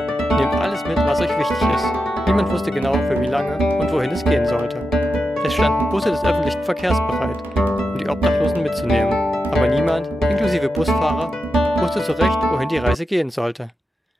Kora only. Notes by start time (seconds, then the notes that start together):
Already playing: D3 E5 F#5
0.08 D5
0.19 E5
0.30 A3 F#5
0.42 G5
0.52 D5
0.63 E5
0.74 F#5
0.85 D5
0.96 D4 E5
1.07 D5
1.18 B4
1.29 A4
1.40 C#5
1.50 B4
1.61 A3 G4
1.72 F#4
1.84 A4
1.94 G4
2.06 F#4
2.17 E4
2.27 G2
2.50 E5
2.72 F#5
2.93 D3 D5
3.38 G4
3.60 G3
3.82 E5
4.04 F#5
4.26 D3
4.48 E5
4.92 D3
5.15 B4
5.36 C#5
5.58 A3 A4
6.02 D4
6.25 D4
6.47 B4
6.90 A3
7.12 B4
7.57 G2
7.79 E5
8.23 D3 D5
8.68 E5
8.90 G3
9.11 A4
9.33 E5
9.55 D3
9.77 D5
10.22 D3
10.44 B4
10.88 A3 A4
11.33 B4
11.54 D4
11.77 E4
11.99 B4
12.21 A3
12.43 A4
12.86 G2